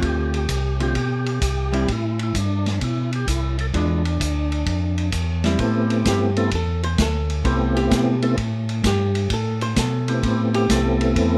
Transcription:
Already playing: D3 A3 C4 F4
0.02 D2 G4, kick, ride
0.34 ride
0.49 C2, kick, hi-hat pedal, ride
0.80 D3 A3 C4 F4 G4, ride
0.95 B2, kick, ride
1.26 ride
1.41 C2, kick, hi-hat pedal, ride
1.72 G3 C4 E4, ride
1.88 A2, kick, ride
1.92 E4
2.19 ride
2.23 E4
2.34 G2 D4, kick, hi-hat pedal, ride
2.66 snare, ride
2.81 B2 E4, kick, ride
3.13 G4, ride
3.27 C2 E4, kick, hi-hat pedal, ride
3.59 A4, ride
3.74 E2 E3 G#3 D4 F4, kick, ride
4.05 ride
4.20 D2, kick, hi-hat pedal, ride
4.52 ride
4.66 F2, kick, ride
4.98 ride
5.12 E2, kick, hi-hat pedal, ride
5.44 G3 C4 E4, snare, ride
5.59 A2 A3 B3 C4 E4 G4, kick, ride
5.90 ride
6.05 G2 G4, kick, snare, hi-hat pedal, ride
6.36 A3 B3 C4 E4 A4, ride
6.51 E2 A4, kick, ride
6.83 C5, ride
6.98 D2 A4, kick, snare, hi-hat pedal, ride
7.30 ride
7.44 C2 A3 B3 C4 E4 G4, kick, ride
7.76 G4, ride
7.91 B2, kick, snare, hi-hat pedal, ride
8.22 A3 B3 C4 E4 A4, ride
8.37 A2, kick, ride
8.69 ride
8.83 G2 G4, kick, snare, hi-hat pedal, ride
9.15 ride
9.30 A2 A4, kick, ride
9.61 C5, ride
9.76 B2 A4, kick, snare, hi-hat pedal, ride
10.08 A3 B3 C4 E4 G4, ride
10.23 A2, kick, ride
10.54 G4, ride
10.69 C2 A3 B3 C4 E4 A4, kick, snare, hi-hat pedal, ride
11.01 ride
11.15 E2, kick, ride

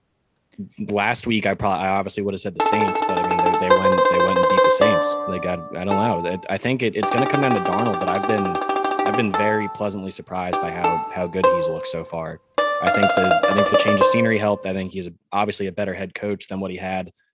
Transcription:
Already playing: G4
2.60 A4
2.66 A4
2.73 A4
2.81 A4
2.88 A4
2.95 A4
3.02 A4
3.09 A4
3.17 A4
3.24 A4
3.31 A4
3.39 A4
3.46 A4
3.54 A4
3.70 C5
3.76 C5
3.84 C5
3.92 C5
3.98 C5
4.05 C5
4.14 C5
4.20 C5
4.28 C5
4.36 C5
4.43 C5
4.50 C5
4.57 C5
4.64 C5
4.81 D3 D5
5.91 A4
7.03 G4
7.11 G4
7.18 G4
7.26 G4
7.34 G4
7.43 G4
7.51 G4
7.56 G4
7.65 G4
7.73 G4
7.79 G4
7.86 G4
7.94 G4
8.01 G4
8.08 G4
8.15 G4
8.23 G4
8.29 G4
8.38 G4
8.45 G4
8.55 G4
8.61 G4
8.69 G4
8.76 G4
8.84 G4
8.91 G4
8.99 G4
9.06 G4
9.14 G4
9.34 A4
10.53 G4
10.84 A4
11.44 C5
12.58 D5
12.87 F5
12.94 F5
13.03 F5
13.09 F5
13.17 F5
13.24 F5
13.31 F5
13.43 D5
13.51 D5
13.58 D5
13.66 D5
13.74 D5
13.80 D5
13.88 D5
14.01 C5

